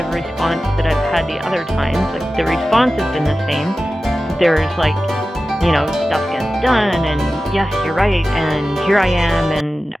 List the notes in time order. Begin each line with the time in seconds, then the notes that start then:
Already playing: D4
0.00 A3 C4 F4 E5
0.11 C2 A2 C4 F5
0.25 D4 A4
0.36 D3 A3 C4 F4 G4 C5 D5 A5
0.51 D4 F5
0.63 G1 G2 G3 G5
0.77 D4 E5
0.89 D3 G3 B3 G4 D5 A5
1.04 B3 F5
1.16 D2 A2 D4 E5
1.30 G4
1.42 G2 B3 D4 G4 D5 A5
1.56 G4
1.68 F1 F2 A3
1.82 D4
1.93 D3 A3 C4 F4 G4 D5 A5
2.09 C4
2.20 C2 A2 A3
2.34 C4 G5
2.46 D3 A3 C4 D4 F4 D5 F5 A5
2.60 D3 D#5
2.73 C2 C3 C4 E5
2.86 E4 F5
2.98 E3 G3 C4 E4 G4 C5 G5 A5
3.13 C4 G5
3.25 G2 E4 E5
3.39 C4 C5
3.51 E3 G3 C4 E4 C5 G5
3.65 G3 B5
3.77 F2 A3 A5
3.92 G5
4.03 D2 D3 A3 C4 F4 D5 F5 A5
4.18 C4 E5
4.30 E2 D4 D5
4.44 G4 G5
4.56 F2 C4 D4 F4 D5 A5 B5
4.70 G4 G#5
4.82 G2 G3 A5
4.96 D4 D5
5.08 D3 G3 B3 G4 D5 A5
5.22 B3 G4
5.35 D2 A2 D4 A5
5.49 G4 G5
5.61 E2 G2 B3 D4 G4 D5 F5 A5
5.75 G4 E5
5.88 F2 G3 D5
5.93 A3
6.01 D4 E5
6.13 D3 A3 C4 F4 G4 D5 F5 A5
6.27 C4 G5
6.40 C2 A2 A3 A5
6.54 C4 G5
6.66 B2 C4 D4 F4 D5 E5 A5
6.80 D3 D5
6.92 C2 C3 G3 E5
7.06 C4 C5
7.18 E3 G3 C4 E4 C5 G5
7.33 G3
7.45 G1 G2 G3
7.59 D4
7.71 D3 G3 B3 G4 D5 G5
7.85 B3 G4
7.98 G1 G2 G3
8.12 D4
8.23 D3 G3 B3 G4 A4 D5 G5
8.38 D4
8.50 D2 D3 B3 G4
8.64 G3
8.76 D3 G3 B3 G4 A4 D5 G5
8.90 B3 D4 G4
9.02 G1 G2 G3 B4
9.16 B4
9.29 D3 G3 B3 D4 G4 D5 G5
9.43 G3 B3 G4
9.55 D2 A2 B3 D5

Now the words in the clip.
of response that I've had the other times. Like the response has been the same. There's like, you know, stuff gets done, and yes, you're right, and here I am, and